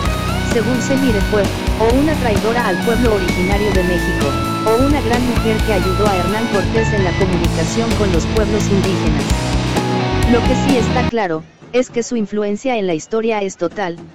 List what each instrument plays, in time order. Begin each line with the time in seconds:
Already playing: distorted electric guitar B3
0.04 fingered electric bass B0, distorted electric guitar B1 F#2 B2 F#3 D#4, lead electric guitar D#5, kick, open hi-hat
0.27 distorted electric guitar B2 F#3 D#4, lead electric guitar F#5, open hi-hat
0.51 fingered electric bass F#1, distorted electric guitar F#2 B2 F#3 D#4, snare, open hi-hat
0.73 distorted electric guitar B2 F#3 D#4, open hi-hat
0.96 distorted electric guitar B1 F#2 B2 F#3 D#4, open hi-hat
1.09 fingered electric bass G#1
1.19 distorted electric guitar B2 F#3 D#4, kick, open hi-hat
1.42 fingered electric bass F#1, distorted electric guitar B1 F#2 B2 F#3, snare, open hi-hat
1.46 distorted electric guitar D#4
1.64 fingered electric bass B0, distorted electric guitar B2 F#3 D#4, kick, open hi-hat
1.89 fingered electric bass B0, distorted electric guitar B1 F#2 B2 F#3 D#4, kick, open hi-hat
2.12 distorted electric guitar B2 F#3 D#4, open hi-hat
2.35 fingered electric bass F#1, distorted electric guitar F#2 B2 F#3 D#4, snare, open hi-hat
2.58 distorted electric guitar F#3 D#4, lead electric guitar G#5, open hi-hat
2.62 distorted electric guitar B2
2.81 distorted electric guitar B1 F#2 B2 F#3 D#4, lead electric guitar F#5, open hi-hat
2.94 fingered electric bass G#1
3.05 distorted electric guitar B2 F#3 D#4, kick, open hi-hat
3.26 fingered electric bass F#1, distorted electric guitar B1 F#2, lead electric guitar C#6, snare, open hi-hat
3.30 distorted electric guitar B2 F#3 D#4
3.50 fingered electric bass B0, distorted electric guitar B2 F#3 D#4, lead electric guitar B5, kick, open hi-hat
3.75 fingered electric bass A1, distorted electric guitar A2 E3 A3 C#4 E4 A4, lead electric guitar A5, kick, open hi-hat
3.98 distorted electric guitar A3 C#4 E4 A4, open hi-hat
4.21 fingered electric bass E1, distorted electric guitar A3 C#4 E4 A4, lead electric guitar E5, snare, open hi-hat
4.43 distorted electric guitar A3 C#4 E4 A4, open hi-hat
4.67 distorted electric guitar A2 E3 A3 C#4 E4 A4, open hi-hat
4.79 fingered electric bass F#1
4.89 distorted electric guitar A3 C#4 E4 A4, kick, open hi-hat
5.12 fingered electric bass E1, distorted electric guitar A2 E3 A3 C#4 E4 A4, snare, open hi-hat
5.35 fingered electric bass A1, distorted electric guitar A3 C#4 E4 A4, lead electric guitar F#5, kick, open hi-hat
5.58 fingered electric bass A1, distorted electric guitar A2 E3 A3 C#4 E4 A4, kick, open hi-hat
5.81 distorted electric guitar A3 C#4 E4 A4, open hi-hat
5.86 lead electric guitar E5
6.05 fingered electric bass E1, distorted electric guitar A3 C#4 E4 A4, snare, open hi-hat
6.10 lead electric guitar E5
6.27 distorted electric guitar A3 C#4 E4 A4, open hi-hat
6.32 lead electric guitar F#5
6.51 distorted electric guitar A2 E3 A3 C#4 E4 A4, lead electric guitar G#5, snare
6.64 fingered electric bass F#1
6.74 fingered electric bass C#1, distorted electric guitar A3 C#4 E4 A4, high tom
6.78 lead electric guitar A5
6.87 high tom
6.95 fingered electric bass B0, distorted electric guitar A2 E3 A3 C#4 E4, mid tom
7.00 distorted electric guitar A4, lead electric guitar B5
7.18 fingered electric bass A1, distorted electric guitar A3 C#4 E4 A4, floor tom
7.33 floor tom
7.43 fingered electric bass A1, distorted electric guitar A2 E3 A3, kick, crash
7.67 distorted electric guitar A2 E3 A3, crash
7.89 fingered electric bass E1, distorted electric guitar A2 E3 A3, snare, crash
8.12 distorted electric guitar A2 E3 A3, kick, crash
8.35 distorted electric guitar A2 E3 A3, kick, crash
8.59 fingered electric bass A1, distorted electric guitar A2 E3 A3, crash
8.82 distorted electric guitar A2 E3 A3, fingered electric bass A2, snare, crash
9.05 fingered electric bass A1, distorted electric guitar A2 E3 A3, kick
9.19 snare
9.29 distorted electric guitar B1 F#2 B2 F#3 D#4, fingered electric bass B1, kick, crash
9.53 distorted electric guitar B2 F#3 D#4, kick
9.66 snare
9.75 distorted electric guitar F#2 B2 F#3 D#4, fingered electric bass B2, lead electric guitar G#4, snare, crash
9.99 distorted electric guitar B1 F#2 B2 F#3 D#4, lead electric guitar F#4
10.11 fingered electric bass F#1
10.23 kick, crash
10.44 fingered electric bass B1, distorted electric guitar B2 F#3 D#4, lead electric guitar G#4, kick, snare
10.68 distorted electric guitar B1 F#2 B2 F#3 D#4, lead electric guitar F#4, snare, crash
10.80 fingered electric bass D#2
10.90 distorted electric guitar F#3 D#4, lead electric guitar D#4
10.94 distorted electric guitar B2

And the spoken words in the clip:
Según se mire fue, o una traidora al pueblo originario de México, o una gran mujer que ayudó a Hernán Cortés en la comunicación con los pueblos indígenas. Lo que sí está claro, es que su influencia en la historia es total,